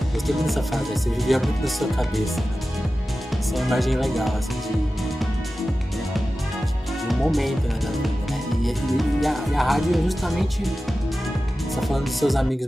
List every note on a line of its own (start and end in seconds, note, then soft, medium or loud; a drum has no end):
0.00 0.26 C#2 loud
0.00 0.22 E3 medium
0.00 0.38 E3 medium
0.00 0.22 B3 medium
0.00 0.38 B3 loud
0.00 0.23 C#4 medium
0.00 0.23 D#4 medium
0.00 0.37 D#4 loud
0.00 0.36 G#4 loud
0.00 3.52 D#5 medium
0.00 1.65 B5 medium
0.00 kick loud
0.00 crash medium
0.00 cabasa soft
0.15 finger snap medium
0.15 closed hi-hat medium
0.25 0.34 F#2 medium
0.25 0.58 E3 loud
0.25 0.58 B3 medium
0.25 0.59 C#4 medium
0.25 0.59 D#4 loud
0.25 open hi-hat loud
0.25 cabasa medium
0.37 0.45 C#2 loud
0.37 0.47 B3 medium
0.37 0.48 D#4 medium
0.37 0.48 G#4 medium
0.37 closed hi-hat medium
0.37 cabasa soft
0.48 0.61 E3 medium
0.48 0.62 B3 loud
0.48 0.61 D#4 loud
0.48 0.60 G#4 loud
0.48 kick loud
0.48 snare loud
0.48 cabasa soft
0.61 0.73 E3 medium
0.61 0.73 B3 medium
0.61 0.86 B3 medium
0.61 0.73 C#4 medium
0.61 0.73 D#4 loud
0.61 0.85 D#4 medium
0.61 0.84 G#4 medium
0.72 0.81 C#3 loud
0.72 finger snap medium
0.72 open hi-hat loud
0.72 cabasa medium
0.85 0.92 E3 medium
0.85 0.92 B3 medium
0.85 1.09 B3 medium
0.85 0.92 C#4 medium
0.85 0.92 D#4 medium
0.85 1.08 D#4 medium
0.85 1.07 G#4 medium
0.85 closed hi-hat medium
0.85 cabasa soft
0.96 1.21 G#2 medium
0.96 kick loud
0.96 cabasa soft
1.08 1.19 B3 medium
1.08 1.19 D#4 medium
1.08 1.19 G#4 medium
1.19 1.28 C#2 medium
1.19 1.28 E3 medium
1.19 1.42 E3 medium
1.19 1.28 B3 medium
1.19 1.42 B3 medium
1.19 1.28 C#4 medium
1.19 1.28 D#4 medium
1.19 1.43 D#4 medium
1.19 1.43 G#4 medium
1.19 open hi-hat loud
1.19 cabasa medium
1.33 1.40 F#2 medium
1.33 closed hi-hat medium
1.33 cabasa soft
1.43 1.66 E3 medium
1.43 1.66 B3 loud
1.43 1.67 D#4 loud
1.43 1.72 F#4 loud
1.43 1.67 G#4 loud
1.43 kick loud
1.43 snare loud
1.43 cabasa soft
1.56 1.63 E2 medium
1.56 1.63 E3 medium
1.56 1.63 B3 medium
1.56 1.63 C#4 medium
1.56 1.63 D#4 loud
1.56 closed hi-hat medium
1.66 1.79 F#3 medium
1.66 1.80 B3 medium
1.66 1.79 D#4 medium
1.66 3.54 F#4 medium
1.66 1.78 G#4 medium
1.66 3.54 G#5 medium
1.66 open hi-hat loud
1.66 cabasa medium
1.79 1.87 F#3 loud
1.79 1.87 G#3 medium
1.79 1.89 B3 medium
1.79 1.87 D#4 medium
1.79 1.90 D#4 medium
1.79 1.87 E4 loud
1.79 1.90 G#4 medium
1.79 closed hi-hat medium
1.79 cabasa soft
1.90 2.14 E2 loud
1.90 2.27 F#3 loud
1.90 2.27 B3 medium
1.90 2.27 D#4 loud
1.90 2.25 G#4 loud
1.90 2.11 B4 loud
1.90 kick loud
1.90 cabasa soft
2.04 finger snap medium
2.04 closed hi-hat medium
2.13 2.23 G#2 medium
2.13 2.48 E3 loud
2.13 2.47 F#3 medium
2.13 2.47 G#3 medium
2.13 2.48 D#4 medium
2.13 open hi-hat loud
2.13 cabasa medium
2.27 2.34 E2 loud
2.27 2.37 B3 soft
2.27 2.37 D#4 medium
2.27 2.37 G#4 medium
2.27 closed hi-hat medium
2.27 cabasa soft
2.37 2.50 F#3 medium
2.37 2.51 B3 loud
2.37 2.50 D#4 loud
2.37 2.49 G#4 loud
2.37 kick loud
2.37 snare loud
2.37 cabasa soft
2.50 2.62 F#3 medium
2.50 2.62 G#3 medium
2.50 2.75 B3 medium
2.50 2.62 D#4 medium
2.50 2.74 D#4 medium
2.50 2.62 E4 loud
2.50 2.72 G#4 medium
2.61 2.85 E1 loud
2.61 open hi-hat loud
2.61 cabasa medium
2.74 2.81 F#3 medium
2.74 2.81 G#3 medium
2.74 2.98 B3 medium
2.74 2.81 D#4 medium
2.74 2.97 D#4 medium
2.74 2.81 E4 loud
2.74 2.96 G#4 medium
2.74 closed hi-hat medium
2.74 cabasa soft
2.85 2.94 B1 loud
2.85 kick loud
2.85 cabasa soft
2.97 3.07 B3 medium
2.97 3.08 D#4 medium
2.97 3.08 G#4 medium
3.08 3.21 B1 loud
3.08 3.17 F#3 medium
3.08 3.21 F#3 medium
3.08 3.17 G#3 medium
3.08 3.22 B3 medium
3.08 3.17 D#4 medium
3.08 3.21 D#4 medium
3.08 3.17 E4 loud
3.08 3.20 G#4 medium
3.08 open hi-hat loud
3.08 cabasa medium
3.21 3.31 B3 medium
3.21 3.32 D#4 medium
3.21 3.32 G#4 medium
3.21 muted fingered electric bass stroke soft
3.21 closed hi-hat medium
3.21 cabasa soft
3.32 3.41 B1 medium
3.32 3.54 F#3 medium
3.32 3.56 B3 medium
3.32 3.55 D#4 loud
3.32 3.56 G#4 loud
3.32 kick loud
3.32 snare loud
3.32 cabasa soft
3.44 3.74 B1 loud
3.44 3.52 F#3 medium
3.44 3.52 G#3 medium
3.44 3.52 D#4 medium
3.44 3.52 E4 loud
3.44 closed hi-hat medium
3.55 3.68 F#3 medium
3.55 5.43 A3 medium
3.55 3.69 A3 medium
3.55 3.68 D#4 medium
3.55 3.67 F#4 medium
3.55 3.92 G#4 medium
3.55 5.43 D#5 medium
3.55 5.43 B5 medium
3.55 open hi-hat loud
3.55 cabasa medium
3.68 3.75 F#3 loud
3.68 3.76 A3 medium
3.68 3.78 A3 medium
3.68 3.76 B3 medium
3.68 3.76 D#4 loud
3.68 3.79 D#4 medium
3.68 3.79 F#4 medium
3.68 closed hi-hat medium
3.68 cabasa soft
3.79 4.03 B1 loud
3.79 4.16 F#3 medium
3.79 4.16 A3 loud
3.79 4.15 D#4 loud
3.79 4.14 F#4 loud
3.79 kick loud
3.79 cabasa soft
3.92 finger snap medium
3.92 closed hi-hat medium
4.02 4.12 D#2 loud
4.02 4.36 F#3 loud
4.02 4.36 A3 medium
4.02 4.36 B3 medium
4.02 4.37 D#4 loud
4.02 open hi-hat loud
4.02 cabasa medium
4.15 4.23 B1 loud
4.15 4.25 A3 medium
4.15 4.26 D#4 medium
4.15 4.26 F#4 medium
4.15 closed hi-hat medium
4.15 cabasa soft
4.26 4.39 F#3 loud
4.26 4.40 A3 loud
4.26 4.39 D#4 loud
4.26 4.38 F#4 loud
4.26 kick loud
4.26 snare loud
4.26 cabasa soft
4.39 4.51 F#3 medium
4.39 4.51 A3 medium
4.39 4.87 A3 medium
4.39 4.51 B3 medium
4.39 4.51 D#4 loud
4.39 4.86 D#4 medium
4.39 4.85 F#4 medium
4.50 4.59 B2 loud
4.50 finger snap medium
4.50 open hi-hat loud
4.50 cabasa medium
4.63 4.70 F#3 medium
4.63 4.70 A3 medium
4.63 4.70 B3 medium
4.63 4.70 D#4 loud
4.63 closed hi-hat medium
4.63 cabasa soft
4.74 4.99 G#2 medium
4.74 kick loud
4.74 cabasa soft
4.86 4.96 A3 medium
4.86 4.97 D#4 medium
4.86 4.97 F#4 medium
4.96 5.06 B1 loud
4.96 5.10 F#3 medium
4.96 5.06 F#3 medium
4.96 5.06 A3 medium
4.96 5.10 A3 medium
4.96 5.06 B3 medium
4.96 5.06 D#4 loud
4.96 5.10 D#4 medium
4.96 5.08 F#4 medium
4.96 open hi-hat loud
4.96 cabasa medium
5.10 5.18 D#2 medium
5.10 5.20 A3 medium
5.10 5.20 D#4 medium
5.10 5.21 F#4 medium
5.10 closed hi-hat medium
5.10 cabasa soft
5.20 5.43 F#3 loud
5.20 5.44 A3 medium
5.20 5.45 D#4 loud
5.20 5.50 F#4 loud
5.20 5.45 F#4 loud
5.20 kick loud
5.20 snare loud
5.20 cabasa soft
5.34 5.41 D#2 medium
5.34 5.41 F#3 loud
5.34 5.41 A3 medium
5.34 5.41 B3 medium
5.34 5.41 D#4 loud
5.34 closed hi-hat medium
5.44 5.57 E3 medium
5.44 5.58 A#3 medium
5.44 5.57 C#4 medium
5.44 7.55 F#4 medium
5.44 5.56 F#4 medium
5.44 7.55 E5 medium
5.44 7.55 A#5 medium
5.44 open hi-hat loud
5.44 cabasa medium
5.57 5.65 F#3 loud
5.57 5.65 A#3 medium
5.57 5.67 A#3 medium
5.57 5.65 C#4 medium
5.57 5.68 C#4 medium
5.57 5.65 E4 loud
5.57 5.68 F#4 medium
5.57 closed hi-hat medium
5.57 cabasa soft
5.68 5.93 F#2 loud
5.68 6.05 E3 medium
5.68 6.05 A#3 medium
5.68 6.04 C#4 medium
5.68 6.03 F#4 medium
5.68 kick loud
5.68 cabasa soft
5.81 finger snap medium
5.81 closed hi-hat soft
5.91 6.01 A#2 medium
5.91 6.25 F#3 medium
5.91 6.25 A#3 medium
5.91 6.25 C#4 medium
5.91 6.26 E4 loud
5.91 open hi-hat loud
5.91 cabasa medium
6.04 6.12 F#2 loud
6.04 6.14 A#3 medium
6.04 6.15 C#4 medium
6.04 6.15 F#4 medium
6.04 closed hi-hat medium
6.04 cabasa soft
6.15 6.28 E3 medium
6.15 6.29 A#3 medium
6.15 6.28 C#4 loud
6.15 6.27 F#4 loud
6.15 kick loud
6.15 snare loud
6.15 cabasa soft
6.28 6.40 F#3 loud
6.28 6.40 A#3 medium
6.28 6.53 A#3 medium
6.28 6.40 C#4 medium
6.28 6.52 C#4 medium
6.28 6.40 E4 loud
6.28 6.50 F#4 medium
6.39 6.48 F#1 loud
6.39 6.59 G#4 medium
6.39 open hi-hat loud
6.39 cabasa medium
6.51 6.59 F#3 medium
6.51 6.59 A#3 medium
6.51 6.76 A#3 soft
6.51 6.59 C#4 medium
6.51 6.75 C#4 medium
6.51 6.59 E4 loud
6.51 6.74 F#4 medium
6.51 closed hi-hat medium
6.51 cabasa soft
6.63 kick loud
6.63 cabasa soft
6.75 6.85 A#3 soft
6.75 6.86 C#4 medium
6.75 6.86 F#4 medium
6.86 6.99 E3 medium
6.86 6.95 F#3 medium
6.86 6.95 A#3 medium
6.86 6.99 A#3 medium
6.86 6.95 C#4 medium
6.86 6.99 C#4 medium
6.86 6.95 E4 loud
6.86 7.23 F#4 loud
6.86 6.97 F#4 medium
6.86 open hi-hat loud
6.86 cabasa medium
6.99 7.09 A#3 medium
6.99 7.09 C#4 medium
6.99 7.09 F#4 medium
6.99 closed hi-hat medium
6.99 cabasa soft
7.09 7.31 E3 medium
7.09 7.32 A#3 medium
7.09 7.33 C#4 loud
7.09 7.34 F#4 loud
7.09 kick loud
7.09 snare loud
7.09 cabasa soft
7.23 7.30 F#2 medium
7.23 7.30 F#3 loud
7.23 7.30 A#3 medium
7.23 7.30 C#4 medium
7.23 7.30 E4 loud
7.23 closed hi-hat medium
7.33 7.42 F#1 medium
7.33 7.46 E3 medium
7.33 7.47 A#3 medium
7.33 7.46 C#4 medium
7.33 7.45 F#4 medium
7.33 open hi-hat loud
7.33 cabasa medium
7.46 7.54 F#3 loud
7.46 7.54 A#3 medium
7.46 7.57 A#3 medium
7.46 7.54 C#4 medium
7.46 7.57 C#4 medium
7.46 7.54 E4 loud
7.46 7.57 F#4 medium
7.46 closed hi-hat medium
7.46 cabasa soft
7.57 7.82 C#2 loud
7.57 7.94 E3 loud
7.57 7.94 B3 loud
7.57 7.93 D#4 loud
7.57 7.92 G#4 loud
7.57 11.08 D#5 medium
7.57 9.21 B5 medium
7.57 kick loud
7.57 cabasa soft
7.70 finger snap medium
7.70 closed hi-hat soft
7.80 7.90 F#2 medium
7.80 8.14 E3 loud
7.80 8.14 B3 medium
7.80 8.14 C#4 medium
7.80 8.15 D#4 loud
7.80 open hi-hat loud
7.80 cabasa medium
7.93 8.01 C#2 loud
7.93 8.03 B3 medium
7.93 8.04 D#4 medium
7.93 8.04 G#4 medium
7.93 closed hi-hat medium
7.93 cabasa soft
8.04 8.17 E3 loud
8.04 8.18 B3 loud
8.04 8.17 D#4 loud
8.04 8.16 G#4 loud
8.04 kick loud
8.04 snare loud
8.04 cabasa soft
8.17 8.29 E3 medium
8.17 8.29 B3 medium
8.17 8.66 B3 medium
8.17 8.29 C#4 medium
8.17 8.65 D#4 medium
8.17 8.29 D#4 loud
8.17 8.64 G#4 medium
8.28 8.37 C#3 loud
8.28 finger snap medium
8.28 open hi-hat loud
8.28 cabasa medium
8.41 8.48 E3 medium
8.41 8.48 B3 medium
8.41 8.48 C#4 medium
8.41 8.48 D#4 loud
8.41 closed hi-hat medium
8.41 cabasa soft
8.52 8.77 G#2 medium
8.52 kick loud
8.52 cabasa soft
8.64 8.74 B3 medium
8.64 8.75 D#4 medium
8.64 8.75 G#4 medium
8.75 8.84 C#2 medium
8.75 8.97 E3 medium
8.75 8.84 E3 medium
8.75 8.84 B3 medium
8.75 8.98 B3 medium
8.75 8.84 C#4 medium
8.75 8.84 D#4 loud
8.75 8.98 D#4 medium
8.75 8.99 G#4 medium
8.75 open hi-hat loud
8.75 cabasa medium
8.89 8.96 F#2 medium
8.89 closed hi-hat medium
8.89 cabasa soft
8.99 9.21 E3 medium
8.99 9.22 B3 loud
8.99 9.22 D#4 loud
8.99 9.28 F#4 medium
8.99 9.23 G#4 loud
8.99 kick loud
8.99 snare loud
8.99 cabasa soft
9.12 9.19 E2 medium
9.12 9.19 E3 medium
9.12 9.19 B3 medium
9.12 9.19 C#4 medium
9.12 9.19 D#4 loud
9.12 closed hi-hat soft
9.22 9.35 F#3 medium
9.22 9.36 B3 medium
9.22 9.35 D#4 medium
9.22 11.10 F#4 medium
9.22 9.34 G#4 medium
9.22 11.10 G#5 medium
9.22 open hi-hat loud
9.22 cabasa medium
9.35 9.42 F#3 loud
9.35 9.43 G#3 medium
9.35 9.45 B3 medium
9.35 9.43 D#4 medium
9.35 9.46 D#4 medium
9.35 9.43 E4 loud
9.35 9.46 G#4 medium
9.35 closed hi-hat medium
9.35 cabasa soft
9.46 9.70 E2 loud
9.46 9.83 F#3 medium
9.46 9.83 B3 loud
9.46 9.82 D#4 loud
9.46 9.81 G#4 loud
9.46 9.67 B4 loud
9.46 kick loud
9.46 cabasa soft
9.60 finger snap medium
9.60 closed hi-hat soft
9.69 9.79 G#2 medium
9.69 10.04 E3 loud
9.69 10.03 F#3 loud
9.69 10.03 G#3 medium
9.69 10.03 D#4 medium
9.69 open hi-hat loud
9.69 cabasa medium
9.82 9.90 E2 loud
9.82 9.92 B3 medium
9.82 9.93 D#4 medium
9.82 9.93 G#4 medium
9.82 closed hi-hat medium
9.82 cabasa soft
9.93 10.06 F#3 medium
9.93 10.07 B3 loud
9.93 10.06 D#4 loud
9.93 10.05 G#4 loud
9.93 kick loud
9.93 snare loud
9.93 cabasa soft
10.06 10.18 F#3 medium
10.06 10.18 G#3 medium
10.06 10.55 B3 medium
10.06 10.18 D#4 medium
10.06 10.54 D#4 medium
10.06 10.18 E4 loud
10.06 10.52 G#4 medium
10.17 10.41 E1 loud
10.17 open hi-hat loud
10.17 cabasa medium
10.30 10.37 F#3 medium
10.30 10.37 G#3 medium
10.30 10.37 D#4 medium
10.30 10.38 E4 loud
10.30 closed hi-hat medium
10.30 cabasa soft
10.41 10.50 B1 loud
10.41 kick loud
10.41 cabasa soft
10.53 10.63 B3 medium
10.53 10.64 D#4 medium
10.53 10.64 G#4 medium
10.53 muted fingered electric bass stroke soft
10.64 10.77 B1 loud
10.64 10.86 F#3 medium
10.64 10.73 F#3 medium
10.64 10.73 G#3 medium
10.64 10.87 B3 medium
10.64 10.73 D#4 medium
10.64 10.88 D#4 medium
10.64 10.73 E4 loud
10.64 10.88 G#4 medium
10.64 open hi-hat loud
10.64 cabasa medium
10.78 muted fingered electric bass stroke soft
10.78 closed hi-hat medium
10.78 cabasa soft
10.88 10.97 B1 medium
10.88 11.10 F#3 loud
10.88 11.11 B3 loud
10.88 11.11 D#4 loud
10.88 11.12 G#4 loud
10.88 kick loud
10.88 snare loud
10.88 cabasa soft
11.01 11.30 B1 loud
11.01 11.08 F#3 loud
11.01 11.08 G#3 medium
11.01 11.08 D#4 medium
11.01 11.08 E4 loud
11.01 closed hi-hat medium
11.11 11.24 F#3 medium
11.11 11.25 A3 medium
11.11 12.49 D#4 medium
11.11 11.24 D#4 medium
11.11 11.23 F#4 medium
11.11 11.48 G#4 medium
11.11 12.49 B4 medium
11.11 12.49 B5 medium
11.11 open hi-hat loud
11.11 cabasa medium
11.24 11.32 F#3 loud
11.24 11.32 A3 medium
11.24 11.34 A3 medium
11.24 11.32 B3 medium
11.24 11.32 D#4 loud
11.24 11.35 D#4 medium
11.24 11.35 F#4 medium
11.24 closed hi-hat medium
11.24 cabasa soft
11.35 11.59 B1 loud
11.35 11.72 F#3 medium
11.35 11.72 A3 loud
11.35 11.71 D#4 medium
11.35 11.70 F#4 loud
11.35 kick loud
11.35 cabasa soft
11.48 finger snap medium
11.48 closed hi-hat medium
11.58 11.68 D#2 medium
11.58 11.92 F#3 loud
11.58 11.92 A3 medium
11.58 11.92 B3 medium
11.58 11.93 D#4 loud
11.58 open hi-hat loud
11.58 cabasa medium
11.71 11.79 B1 loud
11.71 11.81 A3 medium
11.71 11.82 D#4 medium
11.71 11.82 F#4 medium
11.71 closed hi-hat medium
11.71 cabasa soft
11.82 11.95 F#3 loud
11.82 11.96 A3 medium
11.82 11.95 D#4 loud
11.82 11.93 F#4 loud
11.82 kick loud
11.82 snare loud
11.82 cabasa soft
11.95 12.07 F#3 medium
11.95 12.07 A3 medium
11.95 12.43 A3 medium
11.95 12.07 B3 medium
11.95 12.07 D#4 loud
11.95 12.42 D#4 medium
11.95 12.42 F#4 medium
12.06 12.15 B2 loud
12.06 finger snap medium
12.06 open hi-hat loud
12.06 cabasa medium
12.18 12.26 F#3 medium
12.18 12.26 A3 medium
12.18 12.26 B3 medium
12.18 12.26 D#4 loud
12.18 closed hi-hat medium
12.18 cabasa soft
12.30 12.49 G#2 medium
12.30 kick loud
12.30 cabasa soft
12.42 12.49 A3 medium
12.42 12.49 D#4 medium
12.42 12.49 F#4 medium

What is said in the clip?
gostei muito dessa frase, né? você vivia muito na sua cabeça, né? Isso é uma imagem legal, assim, de, de, de um momento né, da vida, né? E, e, e, a, e a rádio é justamente você está falando dos seus amigos